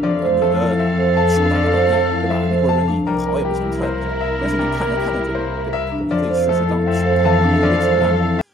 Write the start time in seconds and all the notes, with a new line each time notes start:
Already playing: E3
0.03 F2 F3 A4 D5 F5
0.22 C5
0.41 A3 A4
0.60 E4
0.79 C4 E5
0.98 C5
1.17 A5
1.36 D4
1.54 F3 D5
1.74 C5
1.93 A3 A4
2.12 E4
2.30 C4 E5
2.50 C5
2.69 A5
2.88 D4
3.07 C2 G3 E4 A#4
3.26 A#4
3.45 G4
3.64 E4
3.83 A#3 C5
4.02 A#4
4.21 E5
4.40 D4
4.59 G3 A#4
4.78 A#4
4.97 G4
5.16 E4
5.35 A#3 C5
5.54 A#4
5.73 E5
5.92 D4
6.11 F2 F3 A4 D5 F5
6.30 C5
6.49 A3 A4
6.68 E4
6.87 C4 E5
7.06 C5
7.25 E3 A5
7.44 D4
7.63 F3 D5
7.82 C5
8.00 A3 A4
8.20 E4